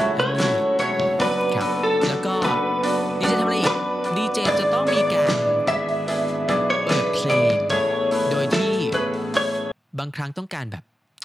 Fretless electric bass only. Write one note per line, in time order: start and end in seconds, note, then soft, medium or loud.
0.00 0.75 C#2 medium
0.79 1.17 E1 medium
1.20 2.38 F#1 loud
2.42 3.19 F#1 medium
3.23 4.41 F#2 medium
4.45 5.63 G#1 loud
5.67 6.45 G#1 medium
6.49 7.26 B1 medium
7.30 7.68 G#1 medium
7.70 8.89 A1 medium
8.92 9.71 A1 medium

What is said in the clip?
นั่นนี่ครับแล้วก็ดีเจทำอะไรอีกดีเจจะต้องมีการเปิดเพลงโดยที่บางครั้งต้องการแบบ